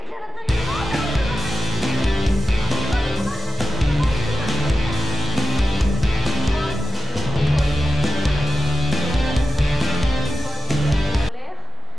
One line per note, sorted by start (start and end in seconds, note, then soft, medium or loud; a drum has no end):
0.49 0.90 A1 medium
0.49 0.92 A2 medium
0.49 4.01 E4 medium
0.49 4.00 A4 medium
0.49 4.00 C5 medium
0.49 kick loud
0.49 open hi-hat medium
0.93 1.14 D2 medium
0.93 1.15 D3 medium
0.93 snare medium
0.93 open hi-hat medium
1.15 1.78 A1 medium
1.15 1.81 A2 loud
1.15 kick medium
1.38 open hi-hat medium
1.81 2.02 C2 loud
1.81 2.03 C3 loud
1.81 snare loud
1.81 open hi-hat medium
2.03 2.25 G2 medium
2.03 2.25 G3 loud
2.03 kick medium
2.26 muted distorted electric guitar stroke medium
2.26 muted picked electric bass stroke soft
2.26 kick loud
2.26 open hi-hat medium
2.48 2.69 A1 medium
2.48 2.70 A2 loud
2.48 kick loud
2.70 2.91 C2 medium
2.70 2.92 C3 loud
2.70 snare loud
2.70 open hi-hat medium
2.93 3.14 G2 medium
2.93 3.14 G3 medium
2.93 kick loud
3.16 open hi-hat medium
3.59 3.80 A1 medium
3.59 3.77 A2 medium
3.59 snare loud
3.59 open hi-hat medium
3.81 4.02 D2 medium
3.81 4.03 D3 loud
3.81 kick loud
4.03 4.45 A1 medium
4.03 4.47 A2 loud
4.03 7.55 C4 medium
4.03 7.55 E4 medium
4.03 7.55 A4 medium
4.03 kick loud
4.03 open hi-hat medium
4.47 4.69 D2 medium
4.47 4.69 D3 loud
4.47 snare loud
4.47 open hi-hat soft
4.69 5.32 A1 medium
4.69 5.35 A2 loud
4.69 kick loud
4.93 open hi-hat medium
5.36 5.57 C2 medium
5.36 5.58 C3 loud
5.36 snare loud
5.36 open hi-hat medium
5.58 5.79 G2 medium
5.58 5.80 G3 loud
5.58 kick loud
5.80 muted distorted electric guitar stroke medium
5.80 muted picked electric bass stroke soft
5.80 kick loud
5.80 open hi-hat medium
6.03 6.24 A1 medium
6.03 6.25 A2 loud
6.03 kick loud
6.25 6.46 C2 medium
6.25 6.47 C3 loud
6.25 snare medium
6.25 open hi-hat soft
6.47 6.68 G2 medium
6.47 6.69 G3 loud
6.47 kick loud
6.70 open hi-hat soft
6.93 snare soft
7.15 7.35 A1 medium
7.15 7.32 A2 medium
7.15 snare medium
7.25 high tom medium
7.36 7.58 D2 medium
7.36 7.58 D3 loud
7.36 mid tom medium
7.47 floor tom medium
7.58 8.00 D2 medium
7.58 8.02 D3 loud
7.58 11.12 D4 medium
7.58 11.12 A4 medium
7.58 11.12 D5 medium
7.58 kick loud
7.58 open hi-hat medium
8.03 8.24 G2 medium
8.03 8.25 G3 loud
8.03 snare medium
8.03 open hi-hat medium
8.25 8.88 D2 medium
8.25 8.91 D3 loud
8.25 kick loud
8.47 open hi-hat medium
8.91 9.13 F2 medium
8.91 9.14 F3 loud
8.91 snare loud
8.91 open hi-hat medium
9.14 9.35 C3 medium
9.14 9.36 C4 loud
9.14 kick medium
9.36 muted picked electric bass stroke soft
9.36 muted distorted electric guitar stroke medium
9.36 kick loud
9.36 open hi-hat medium
9.59 9.80 D2 medium
9.59 9.81 D3 loud
9.59 kick loud
9.80 10.02 F2 medium
9.80 10.03 F3 loud
9.80 snare loud
9.80 open hi-hat medium
10.03 10.24 C3 medium
10.03 10.25 C4 loud
10.03 kick loud
10.25 open hi-hat medium
10.69 10.91 D2 medium
10.69 10.88 D3 medium
10.69 snare loud
10.69 open hi-hat medium
10.92 11.13 G2 loud
10.92 11.14 G3 loud
10.92 kick medium
11.14 11.29 G1 medium
11.14 11.29 G2 loud
11.14 11.29 D#4 medium
11.14 11.29 G#4 medium
11.14 11.29 D#5 medium
11.14 kick loud
11.14 open hi-hat medium